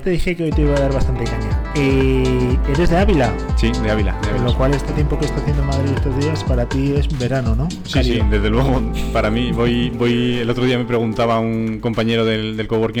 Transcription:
0.51 808-style bass A1, analog synth pad G3 A3 C4 G4, kora A3, analog polysynth C4 G4 A4, kick, high conga, shaker
0.66 kora E4, muted conga
0.77 cross-stick, open hi-hat, shaker
0.91 kora G3, analog polysynth C4 G4 A4, high conga, low conga, shaker
1.01 kick, muted conga, shaker
1.16 kora E3
1.25 analog polysynth C4 G4 A4, kora E4, open hi-hat, muted conga, high conga, low conga, shaker
1.41 shaker
1.51 analog polysynth C4 G4 B4, kora D4, kick, muted conga, low conga, shaker
1.65 kora E4, high conga
1.76 analog polysynth C4 G4 B4, open hi-hat, shaker
1.90 808-style bass A1, kora G3, muted conga, high conga, low conga, shaker
2.00 kick, cross-stick, shaker
2.14 kora A3, analog polysynth C4 G4 A4, muted conga
2.25 kora E4, open hi-hat, shaker
2.39 muted conga, shaker
2.50 808-style bass A1, kora D4, analog polysynth G4 A4, analog synth pad A4, kick, high conga, shaker
2.64 kora E4, muted conga
2.75 kick, cross-stick, open hi-hat, shaker
2.89 kora E3, analog polysynth C4 G4 A4, high conga, low conga, shaker
2.99 kick, muted conga, shaker
3.14 kora A3, open hi-hat
3.24 analog polysynth C4 G4 A4, kora A4, open hi-hat, muted conga, high conga, low conga, shaker
3.39 shaker
3.49 808-style bass A1, kora C4, analog polysynth C4 G4 B4, kick, shaker
3.63 kora E4
3.74 analog polysynth C4 G4 B4, open hi-hat, high conga, shaker
3.88 kora C4, muted conga, high conga, shaker
3.99 kick, shaker
4.13 analog polysynth C4 G4 A4, kora D4, muted conga, high conga
4.23 808-style bass E1, kora C4, cross-stick, open hi-hat, shaker
4.38 muted conga, shaker
4.48 808-style bass G1, kora A3, analog synth pad A3 B3, analog polysynth B3 E4 F4 A4, kick, high conga, shaker
4.63 kora E4, muted conga
4.73 cross-stick, open hi-hat, shaker
4.87 kora G3, analog polysynth B3 E4 F4 A4, high conga, low conga, shaker
4.97 kick, muted conga, shaker
5.12 kora E3
5.22 analog polysynth B3 E4 F4 A4, kora E4, open hi-hat, muted conga, high conga, low conga, shaker
5.37 shaker
5.47 808-style bass B1, analog polysynth B3 E4 F4 B4, kora D4, kick, muted conga, low conga, shaker
5.62 kora E4, high conga
5.72 808-style bass G2, analog polysynth B3 E4 F4 B4, open hi-hat, shaker
5.87 kora G3, muted conga, high conga, low conga, shaker
5.97 kick, cross-stick, shaker
6.11 kora A3, analog polysynth B3 E4 F4 G4, muted conga
6.21 kora E4, open hi-hat, shaker
6.35 muted conga, shaker
6.47 kick, high conga, shaker
6.61 muted conga
6.71 kick, cross-stick, open hi-hat, shaker
6.85 high conga, low conga, shaker
6.96 kick, muted conga, shaker
7.10 open hi-hat
7.20 open hi-hat, muted conga, high conga, low conga, shaker
7.35 shaker
7.46 kick, muted conga, shaker
7.70 open hi-hat, high conga, shaker
7.85 muted conga, high conga, shaker
7.95 kick, shaker
8.09 muted conga, high conga
8.20 808-style bass A1, analog synth pad E3 A3 C4 G4, kora A3, analog polysynth C4 G4 A4, kick
8.35 muted conga

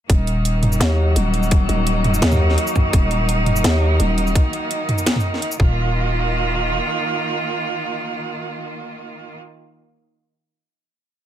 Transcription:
0.09 808-style bass D#1, cello section D#3 A#3 D#4, synth drone F#3 F#4, kick, closed hi-hat
0.27 closed hi-hat
0.45 closed hi-hat
0.63 closed hi-hat, mid tom
0.72 shaker
0.80 808-style bass D#2, snare, closed hi-hat
1.16 808-style bass D#1, closed hi-hat
1.34 closed hi-hat
1.43 shaker
1.51 kick, closed hi-hat
1.69 808-style bass D#1, closed hi-hat
1.87 closed hi-hat
2.04 closed hi-hat, mid tom
2.14 shaker
2.22 808-style bass D#2, snare, closed hi-hat
2.32 mid tom, shaker
2.50 snare
2.58 closed hi-hat
2.67 shaker
2.76 kick, closed hi-hat, mid tom
2.93 808-style bass D#1, kick, closed hi-hat
3.11 closed hi-hat
3.29 closed hi-hat
3.46 closed hi-hat, mid tom
3.56 shaker
3.64 808-style bass D#2, snare, closed hi-hat
4.00 808-style bass D#1, closed hi-hat
4.18 closed hi-hat
4.27 shaker
4.35 kick, closed hi-hat
4.53 closed hi-hat
4.71 closed hi-hat
4.89 closed hi-hat, mid tom
4.98 shaker
5.06 snare, closed hi-hat
5.16 mid tom
5.20 shaker
5.34 snare
5.42 closed hi-hat
5.52 shaker
5.60 808-style bass D#1, cello section D#3 A#3 F4, kick

